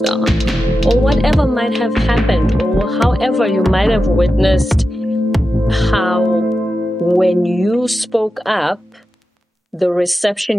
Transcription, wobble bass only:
0.28 A1
0.49 E1
0.83 G1
0.91 A1
1.12 E1
1.33 A1
1.97 A1
2.52 C2
2.73 E1
3.02 A1
3.66 A1
3.87 E1
4.08 A1
4.50 C2
4.71 A1
5.34 A1

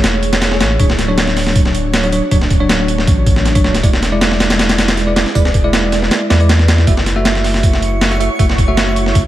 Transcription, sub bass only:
0.04 E1
0.61 A1
0.80 D1
2.32 D1
3.07 A1
3.65 D1
3.83 E1
5.35 E1
6.30 E2
6.87 F#1
8.39 F#1
9.15 C#2

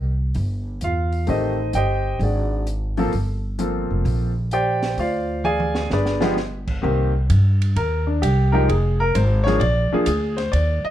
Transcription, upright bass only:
Already playing: C2
0.35 G1
0.82 E2
1.28 A1
1.74 G1
2.19 G#1
3.13 G1
3.90 F1
4.05 A#1
4.97 D2
5.91 G1
6.84 C2
7.30 G2
7.76 D#2
8.22 C2
8.69 F1
9.15 G#1
9.61 A#1
9.92 muted upright bass stroke
10.07 D2
10.53 D#2
10.85 muted upright bass stroke

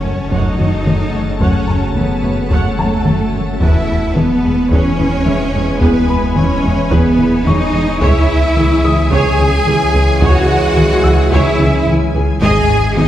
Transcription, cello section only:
Already playing: C#4
0.31 D#4
1.42 C#4
1.97 B3
2.52 A3
3.61 E4
4.16 B3
4.72 C#4
5.81 B3
6.37 C#4
6.92 B3
7.46 D#4
8.01 E4
9.12 G#4
10.22 F#4
11.32 E4
12.42 G#4
12.97 D#4

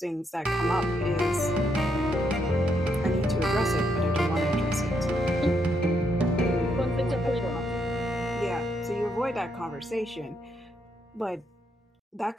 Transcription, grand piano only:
0.64 F3 F4 A4
1.01 D3 D4 D5
1.19 F3 F4 G4
1.38 D3 D4 D5
1.75 D#3 D#4 D#5
1.94 D#3 D#4 D#5
2.12 G3 G4 A#4
2.49 A3 A4 C5
2.86 A3 A4 C5
3.23 D3 D4 D5
3.61 F3 F4 A4
3.98 D3 D4 D5
4.16 F3 F4 A4
4.35 D3 D4 D5
4.72 D3 D4 D5
4.90 D3 D4 D5
5.09 F3 F4 A4
5.46 F3 F4 A4
5.83 F3 F4 A4
6.20 D3 D4 D5
6.38 A#3 F4 A4 A#4 C5 D5

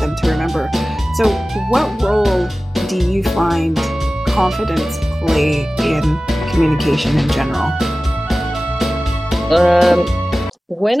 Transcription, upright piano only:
0.22 B2 D4 F#4 B4 D5
0.72 D4 F#4 B4 D5
1.24 E3 F#4 G4 B4 E5
1.74 G4 B4 F#5 G5
2.24 B2 D4 F#4 B4 D5
2.75 D4 F#4 B4 C#5
3.25 A2 C#4 E4 A4 C#5
3.76 C#4 E4 A4 E5
4.26 B2 D4 F#4 B4 D5
4.76 D4 F#4 B4 D5
5.26 E3 F#4 G4 B4 E5
5.77 F#4 G4 B4 E5
6.28 B2 D4 F#4 B4 D5
6.78 D4 F#4 B4 D5
7.29 A2 C#4 E4 A4 C#5
7.79 C#4 E4 A4 C#5
8.30 C#4 E4 A4 C#5
8.81 C#4 E4 A4 C#5
9.31 A2 C#4 E4 A4 E5
9.81 C#4 E4 A4 B4
10.32 C#4 E4 A4 C#5

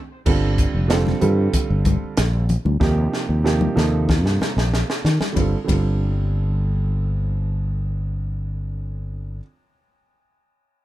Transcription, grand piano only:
0.26 D3 G3 C4 F4 A4
0.88 D3 G3 C4 F4 A4
1.21 D3 G3 C4 F4 A4
2.80 C3 F3 A#3 D#4 G4
3.44 C3 F3 A#3 D#4 G4
3.76 C3 F3 A#3 D#4 A4
5.32 D3 G3 C4
5.38 F4 A4
5.64 D3 G3 C4
5.70 F4 A4

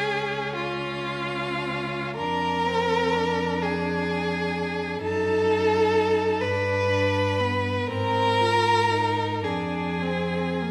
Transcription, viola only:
Already playing: C#4
2.17 D4
2.66 C4
3.16 D4
5.02 D#4
6.43 D4
6.90 D4
7.40 B3
7.89 C4
8.40 F4
8.91 D#4
9.44 D4
10.02 C4
10.62 A#3

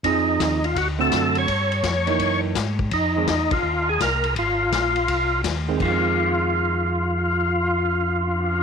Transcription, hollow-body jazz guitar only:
0.04 F3 C4 D#4 G#4
0.99 D3 A3 C4 F#4
2.07 E3 A#3 D#4
3.16 D#3 G#3 C4
5.68 D#3 G#3 C4
5.78 D#3
5.85 G#3
5.90 C4

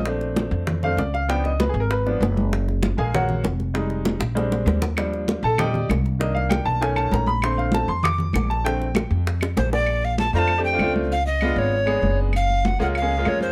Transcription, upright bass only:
Already playing: A#1
0.51 F2
0.97 C#2
1.74 G#1
2.20 F#1
2.98 A#1
3.44 F1
4.20 A#1
4.66 D#2
5.43 A#1
5.89 C2
6.65 B1
7.12 A#1
7.88 F2
8.34 A#1
9.11 F2
9.57 A#1
10.33 F2
10.79 C#2
11.56 G#1
12.02 F#1
12.80 C#2
13.26 F2

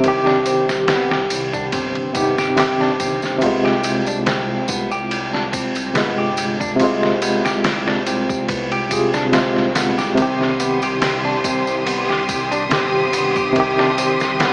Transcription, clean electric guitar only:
Already playing: G4
0.26 D4
0.46 C4
0.88 B3
1.11 G4
1.53 D4
1.73 C4
2.15 B3
2.38 G4
2.80 D4
3.00 C4
3.42 B3
3.65 G4
4.07 D4
4.26 C4
4.69 B3
4.91 G4
5.33 D4
5.53 C4
5.95 B3
6.18 G4
6.60 D4
6.80 C4
7.22 B3
7.45 G4
7.87 D4
8.07 C4
8.49 B3
8.72 G4
9.14 D4
9.33 C4
9.75 B3
9.98 G4
10.17 C4
10.60 B3
10.83 G4
11.25 D4
11.44 C4
11.86 B3
12.09 G4
12.51 D4
12.71 C4
13.13 B3
13.36 G4
13.78 D4
13.98 C4
14.40 B3

